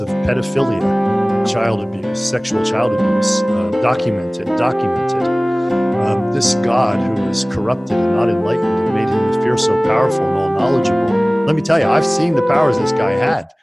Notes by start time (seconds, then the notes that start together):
0.07 D3 G3 C4 F4
0.57 E4
0.80 G3 C4 F4 G4
1.05 A2
1.29 G3 C4 F4
2.03 C3 A3 D4 E4
2.50 A3 D4 E4 A4
2.78 C5
2.98 G3 A3 D4 E4
3.48 G#3 A#3 E4
3.72 C4 D#4 A4
3.96 F3
4.46 C4 D#4 A4
4.71 G4
4.96 C3
5.20 C4 D#4 F4 A4
5.70 G3 C4 D4 F4
5.92 A#2 G4
6.20 F4
6.44 G3 C4 D4
6.70 E4
6.91 C3 G3 B3 E4
7.16 G3 B3 E4
7.90 F3 A3 F4 G4
8.41 A4
8.62 A3 E4 G4
8.86 C3
8.90 G4
9.11 A3 E4 G4 A4
9.62 A4
9.84 D3 F3 C4 E4
10.11 G4
10.59 F3 C4 E4 F4
10.83 A2 F4
11.08 G3 A#3 E4 A#4
11.80 F3 A3 E4 G4
12.32 B4
12.54 A3 E4 G4
12.77 C3
12.81 A4
13.07 B4
13.26 A3 E4 G4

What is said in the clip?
of pedophilia. Child abuse, sexual child abuse, uh, documented, documented. Um, this God who was corrupted and not enlightened and made him appear so powerful and all knowledgeable. Let me tell you, I've seen the powers this guy had